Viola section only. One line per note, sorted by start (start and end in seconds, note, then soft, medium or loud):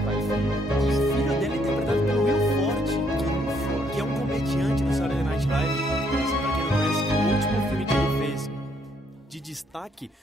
0.09 0.17 G#4 soft
0.09 0.17 C5 soft
0.29 0.37 G#4 soft
0.29 0.37 C5 medium
0.49 0.57 G#4 medium
0.49 0.57 C5 soft
0.69 0.77 G#4 soft
0.69 0.77 C#5 medium
0.88 0.96 G#4 soft
0.88 0.96 C#5 soft
1.09 1.17 G#4 medium
1.09 1.17 C#5 soft
1.29 1.37 G#4 soft
1.29 1.37 C#5 soft
1.49 1.57 G#4 medium
1.49 1.57 C#5 medium
1.68 1.76 G#4 medium
1.68 1.76 C#5 medium
1.87 1.95 G#4 soft
1.87 1.95 C5 medium
2.07 2.16 G#4 soft
2.07 2.15 C5 soft
2.27 2.36 G#4 soft
2.27 2.35 C5 soft
2.48 2.56 G#4 soft
2.48 2.56 C5 soft
2.67 2.75 G#4 soft
2.67 2.75 C5 medium
2.87 2.95 G#4 medium
2.87 2.95 C5 soft
3.07 3.15 G#4 soft
3.07 3.15 C#5 medium
3.27 3.35 G#4 soft
3.27 3.35 C#5 soft
3.47 3.55 G#4 soft
3.47 3.55 C#5 soft
3.67 3.76 G#4 soft
3.67 3.75 C#5 soft
3.88 3.96 G#4 soft
3.88 3.96 C#5 soft
4.08 4.16 G#4 soft
4.08 4.16 C#5 soft
4.28 4.37 G#4 soft
4.28 4.36 C#5 soft
4.49 4.57 G#4 soft
4.49 4.57 C#5 soft
4.70 4.78 G#4 soft
4.70 4.78 C#5 soft
4.88 4.96 G#4 soft
4.88 4.96 C#5 soft
5.09 5.17 G#4 soft
5.09 5.17 C#5 soft
5.28 5.36 G#4 soft
5.28 5.37 C#5 soft
5.49 5.69 C#4 medium
5.49 7.65 G#4 soft
5.91 5.99 C#4 medium
6.11 6.29 C#4 medium
6.30 6.38 C4 medium
6.50 6.58 C#4 medium
6.70 6.88 C4 medium
7.09 7.17 C4 medium
7.29 7.48 C4 medium
7.49 7.57 A3 medium
7.71 7.79 C4 medium
7.90 8.13 C#4 medium
7.90 8.13 G#4 medium